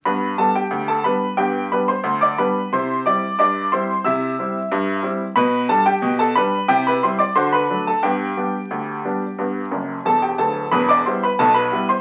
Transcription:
X:1
M:2/4
L:1/16
Q:1/4=90
K:G
V:1 name="Upright piano"
[Bb]2 [Aa] [Gg]2 [Aa] [Bb]2 | [Gg]2 [Bb] [cc']2 [dd'] [Bb]2 | [cc']2 [dd']2 [dd']2 [cc']2 | [ee']6 z2 |
[Bb]2 [Aa] [Gg]2 [Aa] [Bb]2 | [Gg] [Bb] [cc'] [dd'] [cc'] [Bb]2 [Aa] | [Gg]8- | [Gg]4 [Aa] [Gg] [Aa]2 |
[Bb] [dd'] [cc'] [Bb] [Aa] [Bb]2 [cc'] |]
V:2 name="Upright piano" clef=bass
[G,,B,]2 [G,B,D]2 D,,2 [G,B,D]2 | [G,,B,]2 [G,B,D]2 D,,2 [G,B,D]2 | [C,E]2 [G,CE]2 G,,2 [G,CE]2 | [C,E]2 [G,CE]2 G,,2 [G,CE]2 |
B,,2 [G,D]2 B,,2 [G,D]2 | [C,E]2 [G,CE]2 [D,F]2 [F,A,D]2 | [G,,B,]2 [G,B,D]2 D,,2 [G,B,D]2 | [G,,B,]2 [F,,,F,,]2 [E,,,E,,]2 [D,,,D,,]2 |
[E,,,E,,]2 [G,B,E]2 [B,,,B,,]2 [G,B,E]2 |]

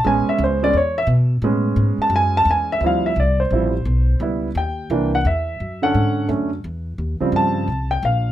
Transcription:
X:1
M:4/4
L:1/8
Q:"Swing" 1/4=173
K:Dlyd
V:1 name="Grand piano"
g e =c d ^c e z2 | z3 a g a g e | [e=f] e d =c4- c | z2 =g3 f e2- |
e f3 z4 | z2 a3 =g ^e2 |]
V:2 name="Grand piano"
[G,B,C]3 [G,B,C] z4 | [G,B,C]8 | [=F,=G,=CE] z3 [F,G,CE] z3 | [=G,B,E] z3 [E,_B,D] z3 |
z [D,CA]3 [D,A,C] z3 | z [C,^E,=G,^B,]3 z4 |]
V:3 name="Upright bass" clef=bass
A,,, z C,,2 E,,2 B,,2 | A,,2 G,, z F,,2 E,,2 | D,,2 =C,,2 A,,,2 B,,,2 | C,,2 ^D,,2 =C,,2 E,,2 |
F,,2 G,,2 F,,2 E,,2 | ^D,, z =G,,2 ^B,,,2 ^A,,,2 |]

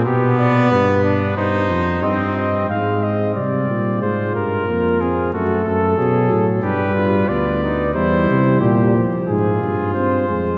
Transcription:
X:1
M:4/4
L:1/8
Q:1/4=91
K:Ab
V:1 name="Trumpet"
G =d =B2 c2 e e | f e =d2 c B2 A | =A4 =B2 =d2 | c2 G z A2 c2 |]
V:2 name="Trumpet"
=B,3 =D E2 C2 | C4 F2 F2 | _G =A _A2 =G F2 E | =E3 z F4 |]
V:3 name="Trombone" clef=bass
z8 | A,2 G,2 A,2 B, C | =A,2 _G,2 =G,2 =B,2 | G,2 G, F,2 z C A, |]
V:4 name="Bass trombone" clef=bass
=B,,2 G,,2 G,, F,, G,,2 | A,,2 C, B,, A,, G,, F,,2 | _G,, G,, =B,, =A,, =G,, G,, =D,,2 | =E,, C, B,, z A,, G,,2 F,, |]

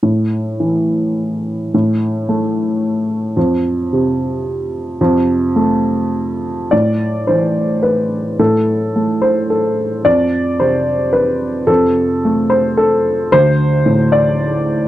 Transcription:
X:1
M:3/4
L:1/8
Q:1/4=109
K:Am
V:1 name="Upright piano"
z6 | z6 | z6 | z6 |
d2 c2 B2 | A3 c A2 | d2 c2 B2 | A3 c A2 |
c3 d3 |]
V:2 name="Upright piano" clef=bass
A,,2 E,4 | A,,2 A,4 | F,,2 C,4 | F,,2 A,4 |
A,,2 E,4 | A,,2 A,4 | F,,2 C,4 | F,,2 A,4 |
D,,2 A,,4 |]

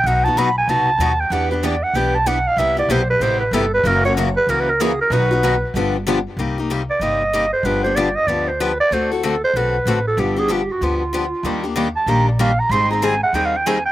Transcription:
X:1
M:4/4
L:1/8
Q:"Swing" 1/4=190
K:Em
V:1 name="Clarinet"
f a b ^g a3 =g | f B d f g a f =f | e d c B c B A B | ^A ^c z B (3A B A ^G A |
B4 z4 | [K:Cm] z3 d e3 c | =B c d e d c B d | c =E =A c =B3 A |
G A G ^F =F4- | F2 z =a b d f b | c' b a ^f (3g =f g a g |]
V:2 name="Steel-string acoustic guitar"
z8 | [E,B,DGB] z [E,B,DGB] z [E,B,DGB] z [E,B,DGB] z | [C,G,B,EG] z [C,G,B,EG] z [C,G,B,EG] z [C,G,B,EG] z | [F,^CE^A] z [F,CEA] z [F,CEA] z [F,CEA] z |
[B,,^D,F,B,^DB] z [B,,D,F,B,DB] z [=D,=F,B,=DG] z [D,F,B,DG] z | [K:Cm] z8 | z8 | z8 |
z8 | [E,G,B,DG] z [E,G,B,DG] z [E,G,B,DG] z [E,G,B,DG] z | [E,G,CEA] z [E,G,CEA] z [E,G,CEA] z [E,G,CEA] z |]
V:3 name="Steel-string acoustic guitar"
[B,,F,B,^DF] [B,DF] [B,,F,B,DF] z [B,,F,B,DF] z [B,,F,B,DF] z | [E,B,DG] [B,DG] [E,B,DG] z [E,B,DG] z [E,B,DG] z | [C,G,B,EG] [B,EG] [C,G,B,EG] z [C,G,B,EG] z [C,G,B,EG] z | [^C,E,^A,^CF] [A,CF] [C,E,A,CF] z [C,E,A,CF] z [C,E,A,CF] z |
[B,,F,B,^DF] [B,DF] [B,,F,B,DF] z [=D,=F,B,=DG] z [D,F,B,DG] z | [K:Cm] [C,G,B,EG] [B,EG] [C,G,B,EG] z [C,G,B,EG] z [C,G,B,EG] z | [D,F,=B,DG] [B,DG] [D,F,B,DG] z [D,F,B,DG] z [D,F,B,DG] z | [D,=A,C^F=A] [CFA] [D,A,CFA] z [D,A,CFA] z [D,A,CFA] z |
[D,F,=B,DG] [B,DG] [D,F,B,DG] z [D,F,B,DG] z [D,F,B,DG] z | [E,G,B,DG] [B,DG] [E,G,B,DG] z [E,G,B,DG] z [E,G,B,DG] z | [E,G,CEA] [CEA] [E,G,CEA] z [E,G,CEA] z [E,G,CEA] z |]
V:4 name="Upright bass" clef=bass
B,,,2 B,,,2 C,,2 ^D,,2 | E,,4 B,,,4 | C,,2 B,,,2 A,,,2 G,,,2 | F,,,4 ^C,,4 |
B,,,4 G,,,4 | [K:Cm] C,,4 G,,,4 | G,,,4 D,,4 | D,,4 =B,,,2 =A,,,2 |
G,,,4 D,,4 | E,,4 B,,,4 | A,,,4 E,,4 |]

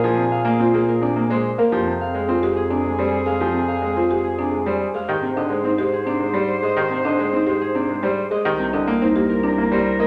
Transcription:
X:1
M:3/4
L:1/16
Q:1/4=107
K:Fdor
V:1 name="Harp"
[Bcdfa]2 f2 c2 B d2 c2 f | g2 f2 c2 A d2 c2 f | g2 f2 c2 A d2 c2 f | g2 e2 c2 A d2 c2 e |
g2 e2 c2 A d2 c2 e | g2 e2 c2 B d2 c2 e |]
V:2 name="Soprano saxophone"
A8- A3 z | A12- | A8- A3 z | c12- |
c8- c3 z | B12 |]
V:3 name="Marimba"
A z3 F A z D z A z B | G z3 F G z D z G z A | G z3 F G z D z G z A | G z D z E G z D z G z A |
G z D z E G z D z G z A | G z D z E G z D z G z B |]
V:4 name="Grand piano" clef=bass
F, C, z B, C B, z C, B, A, z B, | F, C, z A, C A, z C, A, G, z A, | F, C, z A, C A, z C, A, G, z A, | E, C, D, A, C A, z C, A, G, z A, |
E, C, D, A, C A, z C, A, G, z A, | E, C, D, B, C B, z C, B, G, z B, |]
V:5 name="Bass clarinet" clef=bass
B,,12 | F,,12- | F,,12 | A,,12- |
A,,12 | C,,12 |]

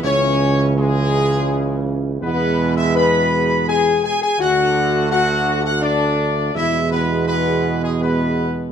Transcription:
X:1
M:3/4
L:1/16
Q:1/4=83
K:E
V:1 name="Trumpet section"
c4 G6 z2 | B3 e b4 g2 g g | f4 f3 f =d4 | e2 B2 B3 G B4 |]
V:2 name="French horn section"
C4 G,6 z2 | B,3 E B4 G2 G G | F4 F3 F =D4 | E2 B,2 B,3 G, B,4 |]
V:3 name="Trombone section" clef=bass
[C,E,]12 | [B,,G,]12 | [=D,A,]12 | [B,,G,]12 |]
V:4 name="Tuba" clef=bass
C,,12 | E,,8- E,,2 z2 | =D,,12 | E,,12 |]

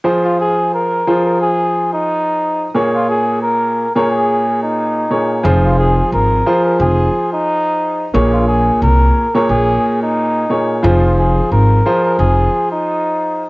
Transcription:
X:1
M:4/4
L:1/16
Q:"Swing 16ths" 1/4=89
K:Fm
V:1 name="Muted trumpet"
z F A2 B3 B A3 E4- E | z F A2 B3 B A3 E4- E | z F A2 B3 B A3 E4- E | z F A2 B3 B A3 E4- E |
z F A2 B3 B A3 E4- E |]
V:2 name="Upright piano"
[F,FAc]6 [F,FAc]8- [F,FAc] z | [B,,B,Ad]6 z [B,,B,Ad]6 z [B,,B,Ad]2 | [F,FAc]6 [F,FAc]8- [F,FAc] z | [B,,B,Ad]6 z [B,,B,Ad]6 z [B,,B,Ad]2 |
[F,FAc]6 [F,FAc]8- [F,FAc] z |]
V:3 name="Upright bass" clef=bass
z16 | z16 | F,,,4 A,,,2 z2 F,,,2 z6 | B,,,4 C,,2 z2 B,,,2 z6 |
F,,,4 A,,,2 z2 F,,,2 z6 |]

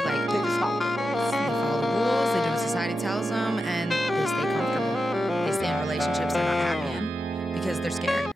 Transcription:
X:1
M:4/4
L:1/16
Q:1/4=86
K:Fdor
V:1 name="Tenor saxophone"
B A F A F ^C B, C B,2 B,6- | B,2 z4 c G F G C B, C G, F, G, | D, z D,2 F,4 z6 _d ^G |]
V:2 name="Tonewheel organ"
[B,,A,^CDF]16- | [B,,A,^CDF]16 | [F,,=A,C^Ge]16 |]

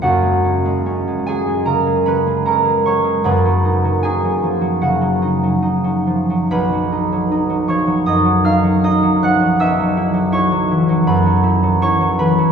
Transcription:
X:1
M:4/4
L:1/16
Q:1/4=76
K:F#
V:1 name="Harp"
[Ff]6 [Gg]2 [Aa]2 [Bb]2 [Aa]2 [cc']2 | [Bb]4 [Gg]4 [Ff]8 | [Bb]6 [cc']2 [dd']2 [ee']2 [dd']2 [ff']2 | [=e=e']4 [cc']4 [Bb]4 [cc']2 [Bb]2 |]
V:2 name="Harp" clef=bass
[F,,,F,,_G,_B,] ^G, C G, C G, F, G, C, G, C G, C G, F, G, | [F,,,F,,] F, D F, D F, E, F, C, F, D F, D F, E, F, | B,,, F, D F, D F, E, F, F,, F, D F, D F, E, F, | B,,, F, =E F, E F, =E, F, F,, F, E F, E F, E, F, |]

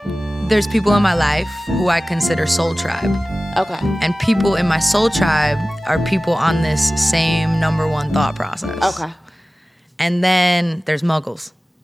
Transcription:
X:1
M:4/4
L:1/16
Q:1/4=112
K:Dm
V:1 name="Bandoneon"
d3 a3 g4 b2 a2 g2 | f3 e f8 g3 e- | e3 b3 a4 ^c' a a4- | a12 z4 |
d'2 z12 z2 |]
V:2 name="Violin"
a8 b8 | c'8 a4 =b4 | g8 e8 | f4 g4 f4 a4 |
a2 z12 z2 |]
V:3 name="Nylon-string guitar"
[D,A,DF]2 z4 [C,E,B,CE]2 z4 [C,E,B,CE]2 z2 | [C,F,A,CF]2 z4 [=B,,D,G,=B,G]2 z4 [B,,D,G,B,G]2 z2 | [G,B,EG]2 z4 [E,A,^CE]2 z4 [E,A,CE]2 z2 | [D,A,DF]2 z4 [D,A,DF]2 z4 [E,G,^CE]2 z2 |
[D,A,DF]2 z12 z2 |]
V:4 name="Double bass" clef=bass
D,,6 A,,,2 C,,2 z2 G,,,2 _E,,2 | F,,6 C,,2 G,,,2 z2 D,,2 z2 | G,,,6 G,,,2 A,,,2 z2 E,,,2 z2 | D,,6 A,,,6 A,,,2 z2 |
D,,2 z12 z2 |]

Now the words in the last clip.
there's people in my life who I consider soul tribe. Okay. And people in my soul tribe are people on this same number one thought process. Okay. And then there's muggles.